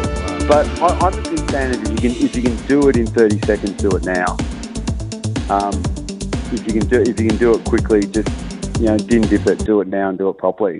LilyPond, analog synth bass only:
\new Staff \with { instrumentName = "Analog synth bass" } { \clef bass \time 4/4 \key g \mixolydian \tempo 4 = 124 d,16 d,16 r16 d,16 d,16 d,16 r16 d,16 d,,16 d,16 r16 a,,16 d,16 d,16 r16 d,16 | a,,16 a,,16 r16 a,,16 a,,16 a,,16 r16 a,,16 a,,16 a,16 r16 a,16 a,,16 a,,16 r16 e,16 | a,,16 a,,16 r16 a,,16 a,,16 a,,16 r16 a,,16 a,,16 a,16 r16 a,16 a,,16 a,,16 r16 e,16 | g,,16 g,,16 r16 g,,16 g,,16 g,,16 r16 g,,16 g,,16 g,16 r16 g,16 g,,16 g,,16 r16 d,16 |
g,,16 g,,16 r16 g,,16 g,,16 g,,16 r16 g,,16 g,,16 g,16 r16 g,,16 g,,16 g,16 r16 d,16 | }